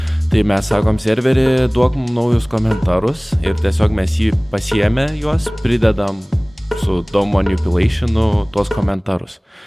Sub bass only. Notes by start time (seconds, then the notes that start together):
Already playing: D#2
0.32 G#1
0.57 G#1
0.82 D#2
1.57 B1
1.82 G#1
2.32 G#1
2.58 G#1
2.82 D#1
3.32 D#2
4.32 G#1
4.57 G#1
4.82 G#1
5.82 G#1
6.32 G#1
6.57 G#1
6.82 D#1
7.32 D#2
8.32 G#1
8.58 G#1
8.82 D#1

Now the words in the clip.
tai mes sakom serverį, duok mums naujus komentarus ir tiesiog mes jį pasiemę juos, pridedam su DOM manipulationu tuos komentarus.